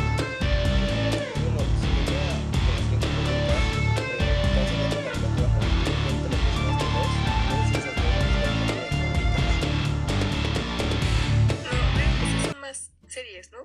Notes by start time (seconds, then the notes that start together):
Already playing: D1 D2 A2 A4
0.18 C5, muted distorted electric guitar stroke, muted fingered electric bass stroke, snare, ride
0.40 F1 F2 C3 F3 D5, kick, ride
0.64 C2 C3 G3 C4, kick, ride
0.87 A1 A2 E3 A3, ride
1.12 snare, ride
1.35 D1 D2 A2, ride
1.58 D1 D2 A2, kick, ride
1.82 E1 E2 B2 E3, kick, ride
2.06 D1 D2 A2 D3, snare, ride
2.29 D1 D2 A2, ride
2.53 F1 F2 C3 F3, kick, ride
2.78 D1 D2 A2, ride
3.00 D1 D2 A2 D3, snare, ride
3.25 D5, ride
3.48 D1 D2 A2 D3 D4 A4 F5, kick, crash
3.72 D1 D2 A2 A4, ride
3.96 C5, muted fingered electric bass stroke, muted distorted electric guitar stroke, snare, ride
4.20 F1 F2 C3 F3 D5, kick, ride
4.44 C2 C3 G3 C4, kick, ride
4.67 A1 A2 E3 A3, ride
4.91 snare, ride
5.14 D1 D2 A2, ride
5.37 D1 D2 A2, kick, ride
5.60 E1 E2 B2 E3, kick, ride
5.83 D1 D2 A2 D3, snare, ride
6.08 D1 D2 A2, ride
6.30 F1 F2 C3 F3, kick, ride
6.54 D1 D2 A2 D6, ride
6.70 A5
6.78 D1 D2 A2 D3 C6, snare, ride
6.93 A5
7.03 C6, ride
7.15 G5
7.24 D1 D2 A2 D3 A5, kick, ride
7.39 G5
7.49 D1 D2 A2 A5, ride
7.63 F5
7.73 G5, muted distorted electric guitar stroke, muted fingered electric bass stroke, snare, ride
7.86 F5
7.96 F1 F2 C3 F3 G5, kick, ride
8.09 D5
8.20 C2 C3 G3 C4 F5, kick, ride
8.35 D5
8.44 A1 A2 E3 A3 F5, ride
8.68 F5, snare, ride
8.91 D1 D2 A2, ride
9.15 D1 D2 A2, kick, ride
9.37 E1 E2 B2 E3, kick, ride
9.61 D1 D2 A2 D3, snare, ride
9.84 D1 D2 A2, ride
10.07 G1 G2 D3 G3, snare, ride
10.21 snare
10.31 D1 D2 A2 D3, ride
10.45 snare
10.55 A#1 A#2 F3 A#3, snare, ride
10.79 D1 D2 A2 D3, snare, ride
10.91 snare
11.02 D1 D2 A2 D3 D4 A4 E5, kick, crash
11.26 D1 D2 A2
11.48 muted distorted electric guitar stroke, muted fingered electric bass stroke, snare, crash
11.72 F1 F2 C3 F3, kick
11.96 C2 C3 G3 C4, kick, crash
12.18 A1 A2 E3 A3
12.43 snare, crash